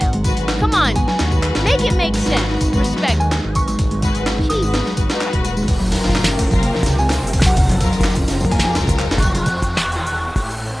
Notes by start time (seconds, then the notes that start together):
Already playing: F#3 G#3 D#4 B4 A#5
0.01 G#1 F#5, kick, closed hi-hat, tambourine
0.13 G#3, closed hi-hat
0.24 G#3 F#4 B4, kick, closed hi-hat, tambourine
0.37 G#1, closed hi-hat, tambourine
0.48 snare, clap, closed hi-hat, tambourine
0.61 D#4, kick
0.72 G#1, snare, closed hi-hat, tambourine
0.84 G#3 F#4 B4, tambourine
0.96 B3 G#5, kick, closed hi-hat, tambourine
1.07 F#3 G#5, snare
1.19 D#2, snare, closed hi-hat, tambourine
1.31 kick, tambourine
1.43 clap, closed hi-hat, tambourine
1.55 G#1, snare, closed hi-hat
1.66 kick, tambourine
1.79 G#3, closed hi-hat, tambourine
1.90 G#1 G#4, kick, closed hi-hat, tambourine
2.03 G#3
2.14 G#3 F#4 B4, snare, open hi-hat, tambourine
2.26 G#1, snare, tambourine
2.37 snare, clap, closed hi-hat, tambourine
2.50 D#4, snare
2.61 G#1, kick, closed hi-hat, tambourine
2.73 G#3 F#4 B4, kick, tambourine
2.84 B3, closed hi-hat, tambourine
2.97 F#3, snare
3.08 D#2, snare, closed hi-hat, tambourine
3.20 G#5, tambourine
3.31 G#5, snare, clap, closed hi-hat, tambourine
3.44 G#1
3.55 C#6, kick, closed hi-hat, tambourine
3.67 G#3 C#6, closed hi-hat, tambourine
3.79 G#1, kick, closed hi-hat, tambourine
3.91 G#3, closed hi-hat
4.02 G#3 F#4 B4, kick, closed hi-hat, tambourine
4.15 G#1, closed hi-hat, tambourine
4.26 snare, clap, closed hi-hat, tambourine
4.38 D#4, kick
4.49 G#1 D#6, snare, closed hi-hat, tambourine
4.62 G#3 F#4 B4, tambourine
4.74 B3, snare, closed hi-hat, tambourine
4.86 F#3, snare
4.97 G#1 G#3 F#4 B4, kick, closed hi-hat, tambourine
5.09 G#3 F#4 B4, snare, closed hi-hat, tambourine
5.21 snare, clap, tambourine
5.33 D#1, kick, closed hi-hat
5.44 closed hi-hat, tambourine
5.57 G#3, tambourine
5.68 F#1 F4 A#4, kick, closed hi-hat, tambourine
5.80 F#3
5.92 F#3 F4 A#4, snare, open hi-hat, ride, tambourine
6.04 F#1, snare, tambourine
6.15 snare, clap, closed hi-hat, tambourine
6.28 C#4, snare
6.39 F#1, kick, closed hi-hat, ride, tambourine
6.51 F#3 F4 A#4, kick, tambourine
6.63 A#3, closed hi-hat, tambourine
6.75 F3, snare
6.86 C#2, snare, closed hi-hat, ride, tambourine
6.98 G#5, tambourine
7.10 G#5, snare, clap, closed hi-hat, tambourine
7.22 F#1
7.33 kick, closed hi-hat, ride, tambourine
7.46 F#3 F#5, closed hi-hat, tambourine
7.57 F#1 G#4 F#5, kick, closed hi-hat, tambourine
7.69 F#3, closed hi-hat
7.81 F#3 F4 A#4, kick, closed hi-hat, ride, tambourine
7.93 F#1, closed hi-hat, tambourine
8.04 snare, clap, closed hi-hat
8.16 C#4, kick, ride
8.28 F#1, snare, closed hi-hat, ride, tambourine
8.40 F#3 F4 A#4, tambourine
8.51 A#3 G#5, kick, closed hi-hat, tambourine
8.64 F3 G#5, snare
8.75 C#2, snare, closed hi-hat, ride, tambourine
8.87 kick, tambourine
8.99 clap, closed hi-hat, tambourine
9.11 F#1, snare, closed hi-hat
9.22 kick, ride, tambourine
9.35 F#3, closed hi-hat, tambourine
9.46 C#2 C#4 B4 D#5 F5, kick